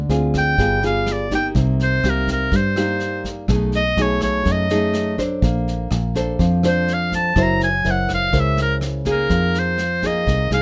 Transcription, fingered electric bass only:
0.09 0.55 D2 medium
0.58 1.51 G1 loud
1.55 2.00 C2 loud
2.04 2.49 C2 medium
2.52 3.45 G2 medium
3.49 3.94 B1 loud
3.97 4.42 B1 medium
4.46 5.39 F#2 loud
5.42 5.87 A#1 loud
5.91 6.36 A#1 medium
6.39 7.32 F2 loud
7.36 7.81 F#1 loud
7.85 8.30 F#1 loud
8.33 9.26 C#2 loud
9.30 10.23 F2 medium
10.27 10.49 C2 medium
10.51 10.62 C2 medium

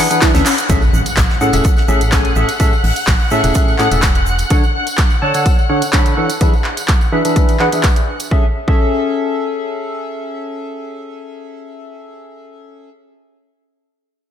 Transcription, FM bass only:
0.34 0.42 D2 medium
0.70 0.86 A1 loud
0.93 1.02 A1 loud
1.17 1.25 A1 loud
1.54 1.61 E1 loud
1.89 2.30 A1 loud
2.36 2.44 A1 medium
2.84 2.92 A1 loud
3.08 3.16 A1 loud
3.44 3.51 E1 medium
3.92 4.44 E1 medium

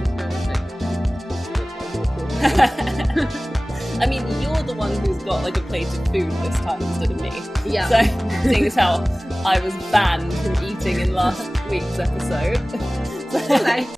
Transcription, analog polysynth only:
0.05 0.41 F3 medium
0.05 0.41 A3 medium
0.05 0.41 E4 medium
0.05 0.41 G4 loud
0.44 0.78 F3 medium
0.44 0.78 A3 medium
0.44 0.78 E4 medium
0.44 0.78 G4 loud
0.80 2.02 F3 medium
0.80 2.03 A3 medium
0.80 2.03 G4 medium
0.80 2.03 E5 medium
2.05 2.41 E3 medium
2.05 2.41 A#3 medium
2.05 2.41 D4 medium
2.05 2.41 A4 loud
2.44 2.77 E3 medium
2.44 2.78 A#3 medium
2.44 2.78 D4 medium
2.44 2.78 A4 loud
2.80 4.02 E3 medium
2.80 4.03 A#3 medium
2.80 4.03 D4 medium
2.80 4.03 G4 medium
4.05 4.41 E3 medium
4.05 4.41 A#3 medium
4.05 4.41 D4 medium
4.05 4.41 A4 loud
4.44 4.78 E3 medium
4.44 4.78 A#3 medium
4.44 4.78 D4 medium
4.44 4.78 A4 loud
4.80 5.28 E3 medium
4.80 5.28 A#3 medium
4.80 5.28 D4 medium
4.80 5.28 G4 medium
5.30 5.41 E3 loud
5.30 5.41 A#3 medium
5.30 5.41 D4 medium
5.30 5.41 A4 loud
5.43 6.02 E3 medium
5.43 6.03 A#3 medium
5.43 6.03 D4 medium
5.43 6.03 A#4 medium
6.05 6.41 F3 medium
6.05 6.41 A3 medium
6.05 6.41 E4 medium
6.05 6.41 G4 loud
6.44 6.78 F3 medium
6.44 6.78 A3 medium
6.44 6.78 G4 loud
6.44 6.78 E5 medium
6.79 8.02 F3 medium
6.79 8.03 A3 medium
6.79 8.03 E4 medium
6.79 8.03 G4 medium
8.05 8.40 F3 loud
8.05 8.41 A3 medium
8.05 8.41 E4 medium
8.05 8.41 G4 loud
8.44 8.78 F3 medium
8.44 8.78 A3 medium
8.44 8.78 E4 medium
8.44 8.78 G4 loud
8.80 10.02 F3 medium
8.80 10.03 A3 medium
8.80 10.03 G4 medium
8.80 10.03 E5 medium
10.05 10.41 E3 loud
10.05 10.41 A#3 medium
10.05 10.41 D4 medium
10.05 10.41 A4 loud
10.43 10.77 E3 medium
10.43 10.78 A#3 medium
10.43 10.78 D4 medium
10.43 10.78 A4 loud
10.80 12.02 E3 medium
10.80 12.03 A#3 medium
10.80 12.03 D4 medium
10.80 12.03 G4 medium
12.05 12.40 E3 loud
12.05 12.41 A#3 medium
12.05 12.41 D4 medium
12.05 12.41 A4 loud
12.44 12.77 E3 medium
12.44 12.78 A#3 medium
12.44 12.78 D4 medium
12.44 12.78 A4 loud
12.80 13.28 E3 medium
12.80 13.28 A#3 medium
12.80 13.28 D4 medium
12.80 13.28 G4 medium
13.30 13.41 E3 loud
13.30 13.41 A#3 medium
13.30 13.41 D4 medium
13.30 13.41 A4 loud
13.43 13.96 E3 medium
13.43 13.96 A#3 medium
13.43 13.96 D4 medium
13.43 13.96 A#4 medium

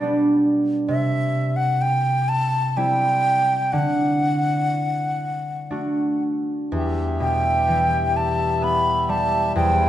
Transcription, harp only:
0.00 0.93 B2 medium
0.00 0.93 G3 soft
0.00 0.94 B3 soft
0.00 2.78 D4 medium
0.88 3.78 C3 medium
2.77 3.78 G3 soft
2.77 5.77 C4 soft
2.77 5.39 E4 soft
3.73 6.78 D3 medium
5.70 9.03 A3 soft
5.70 8.50 D4 soft
5.70 8.15 F#4 soft
6.72 9.54 E2 medium
7.20 9.60 B2 soft
7.68 9.60 E3 soft
8.62 9.88 B3 medium
9.09 9.60 G3 soft
9.55 9.88 E2 medium

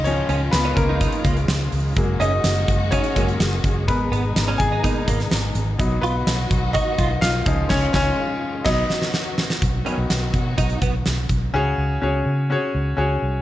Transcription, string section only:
0.00 1.93 D#3 medium
0.00 5.75 G#3 medium
0.00 1.94 C#4 medium
0.00 1.94 F4 medium
1.96 3.86 C#3 medium
1.96 3.86 A#3 medium
1.96 3.86 F#4 medium
3.87 5.77 B2 medium
3.87 5.77 B3 medium
3.87 5.77 D#4 medium
5.78 9.58 D#3 medium
5.78 7.45 F#3 medium
5.78 7.45 B3 medium
5.78 7.45 F#4 medium
7.46 8.65 G#3 medium
7.46 8.65 C#4 medium
7.46 8.65 F4 medium
8.66 9.61 F#3 medium
8.66 9.61 B3 medium
8.66 9.61 F#4 medium
9.62 11.52 D#3 medium
9.62 11.52 F#3 medium
9.62 11.52 B3 medium
9.62 11.52 F#4 medium

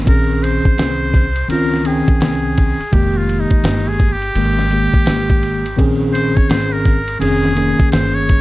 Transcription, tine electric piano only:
0.04 1.25 D#3 medium
0.04 1.26 C4 medium
0.04 1.27 C#4 medium
0.08 1.28 G#4 medium
1.48 1.80 D#3 medium
1.48 1.81 C4 medium
1.48 1.81 C#4 medium
1.48 1.82 F4 medium
1.84 2.77 D#3 medium
1.84 2.78 C4 medium
1.84 2.78 C#4 medium
1.88 2.79 G5 medium
2.92 4.12 D#3 medium
2.92 4.13 G#3 medium
2.92 4.14 A#3 medium
2.92 4.14 G4 medium
4.35 4.66 D#3 medium
4.35 4.67 G#3 medium
4.35 4.68 A#3 medium
4.35 4.68 G4 medium
4.70 5.63 D#3 medium
4.70 5.63 G#3 medium
4.70 5.64 A#3 medium
4.74 5.65 G4 medium
5.76 6.97 D#3 medium
5.76 6.98 C4 medium
5.76 6.99 C#4 medium
5.76 6.99 G#4 loud
7.19 7.51 D#3 medium
7.19 7.52 C4 medium
7.19 7.52 C#4 medium
7.19 7.53 G#4 medium
7.55 8.41 D#3 medium
7.55 8.41 A#3 medium
7.55 8.41 C#4 medium
7.55 8.41 G#4 medium

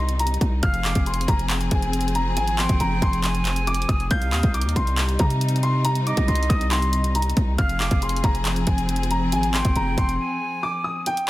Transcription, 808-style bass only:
0.00 0.38 C2 loud
0.41 0.62 C2 loud
0.63 0.94 F1 loud
0.96 1.27 F1 loud
1.28 1.70 F1 loud
1.72 2.38 F1 loud
2.37 2.68 G#1 loud
2.69 2.80 F1 loud
2.80 3.01 F1 loud
3.02 3.86 F1 loud
3.89 4.10 F1 loud
4.11 4.34 C2 loud
4.32 4.43 D#2 loud
4.43 4.67 C2 loud
4.65 4.75 D#2 loud
4.76 5.18 C2 loud
5.19 6.13 C3 loud
6.17 6.28 C2 loud
6.28 6.49 C2 loud
6.50 7.33 C2 loud
7.37 7.58 C2 loud
7.59 7.90 F1 loud
7.91 8.23 F1 loud
8.24 8.66 F1 loud
8.67 9.34 F1 loud
9.32 9.63 G#1 loud
9.65 9.76 F1 loud
9.76 9.97 F1 loud
9.98 10.19 F1 loud

